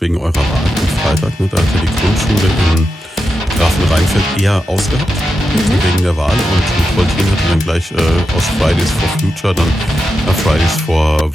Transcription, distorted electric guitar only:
0.36 D2 A2
0.46 D2 A2
0.56 D2 A2
0.66 D2 A2
0.76 D2 A2
0.87 D2 A2
0.97 G#2 D#3
1.59 D2 A2
1.68 D2 A2
1.78 muted distorted electric guitar stroke
1.88 D2 A2
1.97 D2 A2
2.08 D2 A2
2.20 D2 A2
2.29 D2 A2
2.40 D2 A2
2.49 D2 A2
2.59 G#2 D#3
3.18 D2 A2
3.30 D2 A2
3.40 muted distorted electric guitar stroke
3.51 D2 A2
3.61 G2 D3
3.71 G2 D3
3.80 G2 D3
3.91 G2 D3
4.00 G2 D3
4.11 G2 D3
4.19 C#3 G#3
4.79 G2 D3
4.91 G2 D3
5.00 muted distorted electric guitar stroke
5.10 G2 D3
5.20 G2 D3
5.31 G2 D3
5.41 G2 D3
5.50 G2 D3
5.60 G2 D3
5.71 G2 D3
5.81 C#3 G#3
6.30 D#3 A#3 D#4
6.59 G2 D3
6.69 A#2 F3
6.79 D2 A2
6.89 D2 A2
6.99 D2 A2
7.08 D2 A2
7.18 D2 A2
7.28 D2 A2
7.37 G#2 D#3
7.98 D2 A2
8.08 D2 A2
8.18 muted distorted electric guitar stroke
8.29 D2 A2
8.38 D2 A2
8.50 D2 A2
8.60 D2 A2
8.70 D2 A2
8.79 D2 A2
8.89 D2 A2
8.99 G#2 D#3
9.60 D2 A2
9.69 D2 A2
9.80 muted distorted electric guitar stroke
9.89 D2 A2
9.99 D2 A2
10.09 D2 A2
10.18 D2 A2
10.28 D2 A2
10.39 D2 A2
10.49 D2 A2
10.59 G#2 D#3

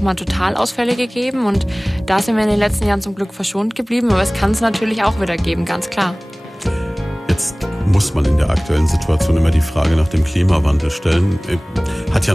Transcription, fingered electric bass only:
0.28 F#2
1.55 A#1
1.86 A#1
2.39 muted fingered electric bass stroke
2.51 B1
4.10 A#1
5.39 F2
6.66 A#1
6.98 G#1
7.50 muted fingered electric bass stroke
7.62 A#1
8.14 muted fingered electric bass stroke
8.26 G#1
8.89 F1
9.21 A#1
10.49 F#2
11.76 A#1
12.08 A#1

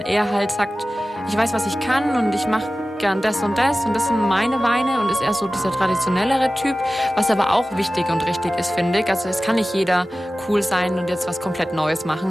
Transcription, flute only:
0.04 F#5
0.40 G#5
0.76 A#5
1.14 G#5
1.88 F#5
3.34 A#5
3.40 G#5
3.46 A#5
4.39 C#6
5.50 C6
6.23 G5
7.72 A5
8.48 F5
9.24 C#5
10.10 C5

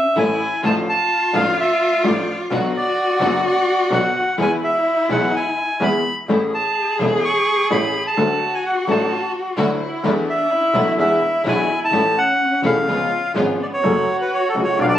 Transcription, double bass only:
0.16 A1
0.64 A1
1.33 A1
2.05 A1
2.51 B1
3.20 F#1
3.91 B1
4.38 E2
5.09 B1
5.80 E2
6.29 A1
7.00 E1
7.71 A1
8.17 D2
8.88 A1
9.57 D2
10.03 E2
10.74 B1
10.97 E2
11.44 B1
11.91 A1
12.63 E1
12.86 C#2
13.34 G#1
13.83 F#1
14.55 C#2
14.78 B1

